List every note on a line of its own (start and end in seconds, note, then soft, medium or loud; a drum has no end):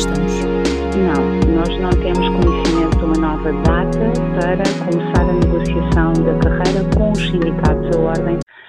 0.00 0.67 F#1 loud
0.00 0.14 F#3 loud
0.00 3.61 F#3 medium
0.00 0.14 C#4 loud
0.00 0.15 F4 loud
0.00 3.61 F4 medium
0.00 0.15 G#4 loud
0.00 8.43 G#4 medium
0.00 0.16 A#4 loud
0.00 3.61 A#4 medium
0.00 0.11 G#5 medium
0.00 3.09 F6 medium
0.15 closed hi-hat medium
0.40 0.90 F#3 medium
0.40 0.91 C#4 medium
0.40 0.92 F4 medium
0.40 0.92 G#4 medium
0.40 closed hi-hat medium
0.45 0.93 A#4 medium
0.65 1.38 C#2 loud
0.65 snare loud
0.65 closed hi-hat medium
0.92 closed hi-hat soft
1.14 1.81 F#3 medium
1.14 1.82 C#4 medium
1.14 1.82 F4 medium
1.14 1.83 G#4 medium
1.14 closed hi-hat medium
1.18 1.83 A#4 medium
1.42 1.90 F#1 loud
1.42 kick medium
1.42 closed hi-hat soft
1.65 closed hi-hat medium
1.92 2.40 F#1 loud
1.92 kick medium
1.92 closed hi-hat medium
2.13 3.13 F#3 medium
2.13 3.13 C#4 medium
2.13 3.14 F4 medium
2.13 3.14 G#4 medium
2.13 4.11 A#5 medium
2.13 closed hi-hat medium
2.18 3.15 A#4 medium
2.42 2.90 F#1 medium
2.42 kick medium
2.47 4.40 C#6 medium
2.65 snare loud
2.65 closed hi-hat medium
2.75 4.66 D#6 medium
2.92 3.62 F#1 loud
2.92 kick loud
2.92 closed hi-hat medium
3.15 closed hi-hat medium
3.63 4.61 E1 loud
3.63 4.63 E3 loud
3.63 7.61 E3 medium
3.63 8.43 F#3 medium
3.63 4.63 B3 loud
3.63 8.43 C#4 medium
3.63 4.64 F#4 loud
3.63 4.64 G#4 loud
3.63 kick loud
3.63 closed hi-hat medium
3.68 4.65 C#5 loud
3.92 closed hi-hat medium
4.15 closed hi-hat medium
4.41 closed hi-hat medium
4.65 snare loud
4.65 closed hi-hat medium
4.92 closed hi-hat soft
5.14 5.66 E1 loud
5.14 5.81 E3 medium
5.14 5.82 B3 medium
5.14 5.82 F#4 medium
5.14 5.83 G#4 medium
5.14 8.11 B5 medium
5.14 kick loud
5.14 closed hi-hat medium
5.18 5.83 C#5 medium
5.42 kick medium
5.42 closed hi-hat soft
5.65 5.91 B1 loud
5.65 closed hi-hat medium
5.92 6.40 E1 loud
5.92 kick medium
5.92 closed hi-hat medium
6.14 7.13 E3 medium
6.14 7.13 B3 medium
6.14 7.14 F#4 medium
6.14 7.15 G#4 medium
6.14 closed hi-hat medium
6.18 6.24 B4 medium
6.25 7.18 C#5 medium
6.42 6.90 E1 medium
6.42 kick medium
6.65 snare loud
6.65 closed hi-hat medium
6.92 7.62 E1 medium
6.92 kick loud
6.92 closed hi-hat medium
7.15 open hi-hat medium
7.42 cross-stick loud
7.63 8.43 D#1 loud
7.63 8.13 D#3 loud
7.63 8.43 D#3 medium
7.63 8.14 A#3 loud
7.63 8.14 F4 loud
7.63 8.15 F#4 loud
7.63 8.15 G#4 loud
7.63 8.43 F5 medium
7.63 kick loud
7.63 closed hi-hat medium
7.68 8.16 C#5 loud
7.93 closed hi-hat medium
8.15 closed hi-hat medium